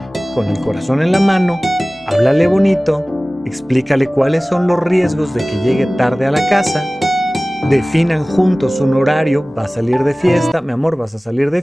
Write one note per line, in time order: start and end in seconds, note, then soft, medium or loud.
0.00 2.39 C2 medium
0.15 1.13 E5 medium
0.46 2.38 E3 soft
0.46 2.38 B3 soft
0.46 2.38 C4 soft
0.46 2.39 D4 soft
1.14 1.63 G5 medium
1.63 1.79 F#5 medium
1.80 2.09 E5 medium
2.11 3.04 D5 medium
2.42 4.98 D2 medium
3.07 4.98 F3 soft
3.07 4.98 C4 soft
3.07 4.99 D4 soft
4.05 4.20 D5 medium
4.21 4.36 E5 medium
4.37 4.53 F5 medium
4.54 4.69 G5 medium
4.70 5.00 A5 medium
5.04 7.60 D2 medium
5.35 6.03 F#4 medium
5.39 6.31 E5 medium
5.68 7.60 F#3 soft
5.68 7.59 G3 soft
5.68 7.59 A3 soft
5.68 7.59 B3 soft
6.32 7.01 B4 soft
6.32 6.66 F#5 medium
6.66 6.96 G5 medium
7.02 7.30 F#5 medium
7.35 9.57 G5 medium
7.63 10.21 D2 medium
8.28 10.21 G3 soft
8.28 10.21 C4 soft
8.28 10.21 D4 soft
8.61 9.30 C5 soft
9.60 9.90 D5 medium
9.93 10.23 A5 medium
10.25 10.52 B1 medium
10.25 10.52 B2 medium
10.25 10.52 F#3 medium
10.25 10.52 D4 medium
10.25 10.52 E4 medium
10.25 10.52 F#4 medium
10.25 10.52 B4 medium
10.25 10.52 D5 medium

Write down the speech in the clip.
con el corazón en la mano, háblale bonito, explícale cuáles son los riesgos de que llegue tarde a la casa, definan juntos un horario, va a salir de fiesta, mi amor, vas a salir de